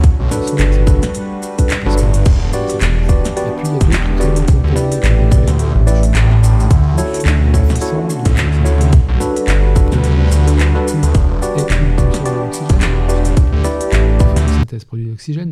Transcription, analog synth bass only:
0.59 1.01 G1 loud
2.81 3.23 E1 loud
5.03 5.45 A1 loud
5.75 6.13 A1 loud
7.26 7.67 D2 loud
9.48 9.89 G1 loud
11.70 12.11 E1 loud
13.92 14.34 A1 loud

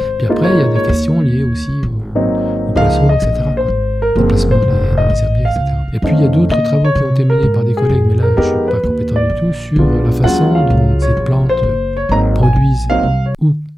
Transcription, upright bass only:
0.00 0.86 G#1 medium
0.89 1.64 D#2 medium
1.68 muted upright bass stroke soft
1.83 2.72 G#1 medium
2.76 3.21 C#2 medium
3.22 3.68 A#1 medium
3.68 4.14 G#1 medium
4.16 4.61 F#1 medium
4.62 5.08 F1 medium
5.10 5.55 A1 medium
5.56 5.86 C#2 medium
5.88 muted upright bass stroke soft
6.02 6.48 F2 medium
6.49 6.79 A#2 medium
6.81 muted upright bass stroke soft
6.95 7.41 C3 loud
7.42 7.88 G#2 medium
7.89 8.35 F#2 medium
8.38 8.83 F2 medium
8.83 9.29 D#2 medium
9.29 9.75 A#1 medium
9.76 10.22 B1 medium
10.23 10.69 D#2 medium
10.70 11.16 C#2 medium
11.17 11.62 A#1 medium
11.63 12.08 F#1 medium
12.09 12.55 G#1 medium
12.56 13.02 A#1 medium
13.03 13.34 C2 medium

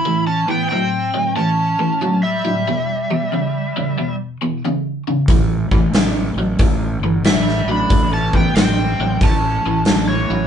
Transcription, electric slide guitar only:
0.00 0.26 B5 medium
0.27 0.48 A5 medium
0.51 0.68 G5 medium
0.69 1.33 G5 loud
1.36 2.20 A5 medium
2.23 4.15 E5 medium
7.27 7.68 E5 medium
7.72 8.12 B5 medium
8.13 8.34 A5 medium
8.37 8.55 G5 medium
8.56 9.19 G5 loud
9.23 10.07 A5 medium
10.09 10.46 C#5 medium

